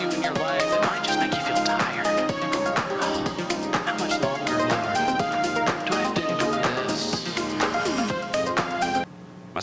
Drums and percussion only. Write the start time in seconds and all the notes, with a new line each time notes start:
0.11 open hi-hat, maracas
0.23 closed hi-hat, maracas
0.35 kick, closed hi-hat, ride, maracas
0.48 closed hi-hat
0.60 finger snap, open hi-hat, maracas
0.72 closed hi-hat, maracas
0.84 kick, clap, closed hi-hat, ride, maracas
0.96 closed hi-hat
1.08 open hi-hat, maracas
1.21 closed hi-hat, maracas
1.32 kick, closed hi-hat, ride, maracas
1.45 clap, closed hi-hat
1.56 open hi-hat, maracas
1.69 closed hi-hat, maracas
1.81 kick, clap, closed hi-hat, ride, maracas
1.93 closed hi-hat
2.04 open hi-hat, maracas
2.17 closed hi-hat, maracas
2.29 kick, closed hi-hat, ride, maracas
2.42 closed hi-hat
2.53 finger snap, clap, open hi-hat, maracas
2.66 closed hi-hat, maracas
2.77 kick, clap, closed hi-hat, ride, maracas
2.90 closed hi-hat
3.02 open hi-hat, maracas
3.14 closed hi-hat, maracas
3.26 kick, closed hi-hat, ride, maracas
3.38 open hi-hat
3.50 finger snap, open hi-hat, maracas
3.63 closed hi-hat, maracas
3.74 kick, clap, closed hi-hat, ride, maracas
3.87 closed hi-hat
3.98 open hi-hat, maracas
4.11 closed hi-hat, maracas
4.23 kick, closed hi-hat, ride, maracas
4.35 closed hi-hat
4.47 finger snap, open hi-hat, maracas
4.59 closed hi-hat, maracas
4.71 kick, clap, closed hi-hat, ride, maracas
4.84 closed hi-hat
4.95 open hi-hat, maracas
5.08 closed hi-hat, maracas
5.19 kick, closed hi-hat, ride, maracas
5.32 clap, closed hi-hat
5.44 open hi-hat, maracas
5.56 closed hi-hat, maracas
5.68 kick, clap, closed hi-hat, ride, maracas
5.80 closed hi-hat
5.92 open hi-hat, maracas
6.04 closed hi-hat, maracas
6.16 kick, closed hi-hat, ride, maracas
6.29 closed hi-hat
6.40 finger snap, clap, open hi-hat, maracas
6.53 closed hi-hat, maracas
6.64 kick, clap, closed hi-hat, ride, maracas
6.77 closed hi-hat
6.89 kick, open hi-hat, maracas
7.01 closed hi-hat, maracas
7.13 kick, closed hi-hat, ride, maracas
7.25 open hi-hat
7.37 finger snap, open hi-hat, maracas
7.50 closed hi-hat, maracas
7.61 clap, closed hi-hat, ride, maracas
7.74 closed hi-hat
7.85 open hi-hat, high tom, maracas
7.98 closed hi-hat, mid tom, maracas
8.09 kick, closed hi-hat, ride, maracas
8.22 closed hi-hat
8.33 finger snap, open hi-hat, maracas
8.46 closed hi-hat, maracas
8.58 kick, clap, closed hi-hat, ride, maracas
8.71 closed hi-hat
8.82 open hi-hat, maracas
8.95 closed hi-hat, maracas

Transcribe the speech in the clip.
you in your life, it might just make you feel tired. Oh, how much longer, Lord? Do I have to endure this? My